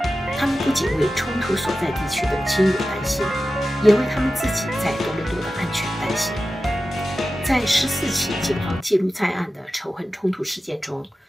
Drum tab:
HH |x-xxx-xxx-x-x-x-|x-xxx-xxx-x-x-x-|x-xxx-xxx-x-x-x-|x-xxx-xxx-x-----|
SD |----o--o----o---|----o-------o---|----o-------o---|----o-------o---|
T1 |----------------|----------------|----------------|-------------o--|
T2 |----------------|----------------|----------------|--------------o-|
FT |----------------|----------------|----------------|---------------o|
BD |o-----o-------o-|o-----o-------o-|o-----o-------o-|o-----o---------|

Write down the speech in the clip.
他们不仅为冲突所在地区的亲友担心，也为他们自己在多伦多的安全担心。在十四起警方记录在案的仇恨冲突事件中，